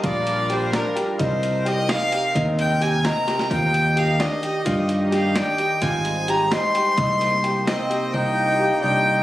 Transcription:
<<
  \new Staff \with { instrumentName = "Violin" } { \time 5/8 \key c \minor \tempo 4 = 130 d''4 c''8 bes'8 r8 | c''4 ees''8 f''4 | r8 g''8 aes''8 bes''4 | g''4 f''8 ees''4~ |
ees''8 r8 f''8 g''4 | aes''4 bes''8 c'''4~ | c'''4. ees''4 | g''4. g''4 | }
  \new Staff \with { instrumentName = "Grand piano" } { \time 5/8 \key c \minor f'4 g'8 d'8 g'8 | ees'4 g'8 ees'8 g'8 | ees'4 g'8 ees'8 g'8 | f'4 g'8 d'8 g'8 |
f'4 g'8 d'8 g'8 | f'4 g'8 ees'8 g'8 | ees'4 g'8 ees'8 g'8 | ees'4 g'8 d'8 ees'8 | }
  \new Staff \with { instrumentName = "Analog synth pad" } { \time 5/8 \key c \minor <g d' f' bes'>2~ <g d' f' bes'>8 | <c c' ees' bes'>2~ <c c' ees' bes'>8~ | <c c' ees' bes'>2~ <c c' ees' bes'>8 | <ees ees' g' ees''>2~ <ees ees' g' ees''>8~ |
<ees ees' g' ees''>2~ <ees ees' g' ees''>8 | <g aes ees' c''>2~ <g aes ees' c''>8 | <c bes ees' c''>2~ <c bes ees' c''>8 | <c bes f' g'>2~ <c bes f' g'>8 | }
  \new Staff \with { instrumentName = "Flugelhorn" } { \time 5/8 \key c \minor r2 r8 | r2 r8 | r2 r8 | r2 r8 |
r2 r8 | r2 r8 | r4. c'4 | ees'4. ees'4 | }
  \new Staff \with { instrumentName = "Fingered electric bass" } { \clef bass \time 5/8 \key c \minor bes,,2 r8 | c,2 r8 | ees,2 r8 | ees,2 r8 |
g,2 r8 | aes,,2 r8 | c,2 r8 | c,4. c,4 | }
  \new DrumStaff \with { instrumentName = "Drums" } \drummode { \time 5/8 <hh bd>8 hh8 hh8 <hh sn>8 hh8 | <hh bd>8 hh8 hh8 <hh sn>8 hh8 | <hh bd>8 hh8 hh8 <hh sn>8 <hh sn>16 sn16 | <hh bd>8 hh8 hh8 <hh sn>8 hh8 |
<hh bd>8 hh8 <hh sn>8 <hh sn>8 hh8 | <hh bd>8 hh8 hh8 <hh sn>8 hh8 | <hh bd>8 <hh sn>8 hh8 <hh sn>8 hh8 | r4. r4 | }
>>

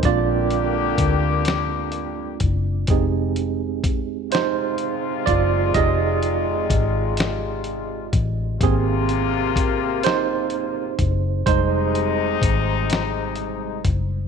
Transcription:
<<
  \new Staff \with { instrumentName = "Tine electric piano" } { \time 6/8 \key f \dorian \tempo 4. = 42 << { <f' d''>4 r2 | <c' aes'>4. <ees' c''>4 <f' d''>8 | <aes' ees''>4 r2 | aes'4. <ees' c''>4. |
<ees' c''>2 r4 | } \\ { <aes c' d'>4. r4. | <aes ees' g'>2. | <aes ees' g'>8 r2 r8 | <bes c' g'>8 r2 r8 |
<g aes>8 r2 r8 | } >> }
  \new Staff \with { instrumentName = "Horn section" } { \time 6/8 \key f \dorian <d bes g'>2~ <d bes g'>8 r8 | r4. <c aes f'>4.~ | <c aes f'>2~ <c aes f'>8 r8 | <c bes f'>2~ <c bes f'>8 r8 |
<c aes ees'>2~ <c aes ees'>8 r8 | }
  \new Staff \with { instrumentName = "Fingered electric bass" } { \clef bass \time 6/8 \key f \dorian bes,,4 d,4. ges,,8 | f,,2~ f,,8 ges,,8 | f,,4 aes,,4. a,,8 | aes,,2~ aes,,8 ges,,8 |
f,,4 aes,,4. ges,,8 | }
  \new DrumStaff \with { instrumentName = "Drums" } \drummode { \time 6/8 <hh bd>8 hh8 <hh bd>8 <hh sn>8 hh8 <hh bd>8 | <hh bd>8 hh8 <hh bd>8 <hh sn>8 hh8 <hh bd>8 | <hh bd>8 hh8 <hh bd>8 <hh sn>8 hh8 <hh bd>8 | <hh bd>8 hh8 <hh bd>8 <hh sn>8 hh8 <hh bd>8 |
<hh bd>8 hh8 <hh bd>8 <hh sn>8 hh8 <hh bd>8 | }
>>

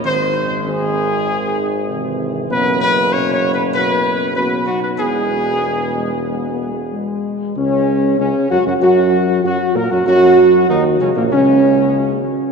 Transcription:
<<
  \new Staff \with { instrumentName = "Trumpet section" } { \time 4/4 \key e \lydian \tempo 4 = 96 bis'4 gis'2~ gis'8 r8 | b'8 b'8 \tuplet 3/2 { cis''8 cis''8 b'8 } b'4 b'8 fis'16 b'16 | gis'2. r4 | cis'4 cis'8 fis'16 fis'16 fis'4 fis'8 ais'16 fis'16 |
fis'4 dis'8 cis'16 ais16 cis'4. r8 | }
  \new Staff \with { instrumentName = "French horn section" } { \time 4/4 \key e \lydian << { bis4 bis2. | cis'4 cis'4 cis'4 cis'8 dis'8 | e'4 gis8 gis8 \tuplet 3/2 { b8 b8 gis8 } gis4 | cis'4 cis'8 fis'16 fis'16 fis'4 fis'8 ais'16 fis'16 |
fis'4 dis'8 cis'16 ais16 cis'4. r8 | } \\ { bis4 bis2. | b4 b4 b4 b4 | b4 r2. | r1 |
r1 | } >> }
  \new Staff \with { instrumentName = "Trombone section" } { \clef bass \time 4/4 \key e \lydian dis4 dis2 <bis, e>4 | <b, fis>4 <b, fis>4 <b, fis>4 <b, fis>4 | <b, gis>2.~ <b, gis>8 r8 | cis4 cis8 fis16 fis16 fis4 fis8 ais16 fis16 |
fis4 dis8 cis16 ais,16 cis4. r8 | }
  \new Staff \with { instrumentName = "Tuba" } { \clef bass \time 4/4 \key e \lydian gis,,1 | fis,,2.~ fis,,8 r8 | e,,2.~ e,,8 r8 | cis,4 cis,8 fis,16 fis,16 fis,4 fis,8 ais,16 fis,16 |
fis,4 dis,8 cis,16 ais,,16 cis,4. r8 | }
>>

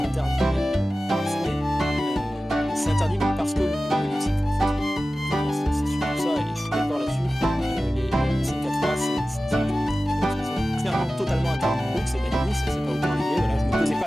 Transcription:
<<
  \new Staff \with { instrumentName = "Fiddle" } { \time 4/4 \key g \major \tempo 4 = 171 e''8 fis''8 e''8 d''8 e''8 fis''8 g''8 aes''8 | fis''8 a''8 c'''8 b''8 a''8 d''8 fis''8 a''8 | b''4 r4 d''8 ees''8 e''8 fis''8 | g''8 a''8 b''8 c'''8 b''8 c'''8 b''8 aes''8 |
a''8 b''8 c'''8 b''8 a''8 d'''8 fis''8 ees''8 | e''8 g''8 a''8 fis''8 e''8 g'8 c''8 e''8 | fis''8 a''8 c'''8 b''8 a''8 d''8 fis''8 a''8 | b''8 a''8 g''8 fis''8 g''8 fis''8 e''8 ees''8 |
e''8 g''8 a''8 fis''8 g''8 c''8 e''8 g''8 | fis''8 g''8 a''8 bes''8 a''8 d''8 fis''8 a''8 | }
  \new Staff \with { instrumentName = "Mandolin" } { \time 4/4 \key g \major r4 <c' e' c'' g''>16 r4. r16 <c' e' c'' g''>16 r8. | r4 <a fis' d'' fis''>16 r4. r16 <a fis' d'' fis''>16 r8. | r4 <b g' d'' g''>16 r4. r16 <b g' d'' g''>16 r8. | r4 <b g' d'' g''>16 r4. r16 <b g' d'' g''>16 r8. |
r4 <a fis' d'' fis''>16 r4. r16 <a fis' d'' fis''>16 r8. | r4 <c' e' c'' g''>16 r4. r16 <c' e' c'' g''>16 r8. | r4 <a fis' d'' fis''>16 r4. r16 <a fis' d'' fis''>16 r8. | r4 <b g' d'' g''>16 r4. r16 <b g' d'' g''>16 r8. |
r4 <c' e' c'' g''>16 r4. r16 <c' e' c'' g''>16 r8. | r4 <a fis' d'' fis''>16 r4. r16 <a fis' d'' fis''>16 r8. | }
  \new Staff \with { instrumentName = "Five-string banjo" } { \time 4/4 \key g \major r4 <g c' e'>8 r4. <g c' e'>8 r8 | r4 <a d'>8 r4. <a d'>8 r8 | r4 <g b d'>8 r4. <g b d'>8 r8 | r4 <g b d'>8 r4. <g b d'>8 r8 |
r4 <a d'>8 r4. <a d'>8 r8 | r4 <g c' e'>8 r4. <g c' e'>8 r8 | r4 <a d'>8 r4. <a d'>8 r8 | r4 <g b d'>8 r4. <g b d'>8 r8 |
r4 <g c' e'>8 r4. <g c' e'>8 r8 | r4 <a d'>8 r4. <a d'>8 r8 | }
  \new Staff \with { instrumentName = "Steel-string acoustic guitar" } { \time 4/4 \key g \major << { r4 <e g c' e'>8 <c' e'>8 r4 <e g c' e'>4 | r4 <d a d' fis'>8 <d' fis'>8 r4 <d a d' fis'>8 <d' fis'>8 | r4 <g b d' g'>8 <d' g'>8 r4 <g b d' g'>4 | r4 <g b d' g'>8 <d' g'>8 r4 <g b d' g'>4 |
r4 <d a d' fis'>8 <d' fis'>8 r2 | r4 <e g c' e'>8 <c' e'>8 r4 <e g c' e'>8 <c' e'>8 | r4 <d a d' fis'>4 r4 <d a d' fis'>8 <d' fis'>8 | r4 <g b d' g'>4 r2 |
r4 <e g c' e'>4 r2 | r4 <d a d' fis'>8 <d' fis'>8 r4 <d a d' fis'>8 <d' fis'>8 | } \\ { c2 g,2 | d2 a,2 | g,2 d2 | g,2 d2 |
d2 e4 d4 | c2 g,2 | d2 a,2 | g,2 a,4 b,4 |
c2 b,4 c4 | d2 a,2 | } >> }
  \new Staff \with { instrumentName = "Upright bass" } { \clef bass \time 4/4 \key g \major c,2 g,2 | d,2 a,,2 | g,,2 d,2 | g,,2 d,2 |
d,2 a,,2 | c,4 a,,4 b,,4 c,4 | d,2 b,,4 a,,4 | g,,2 d,2 |
c,4 a,,4 b,,4 c,4 | d,2 b,,4 a,,4 | }
>>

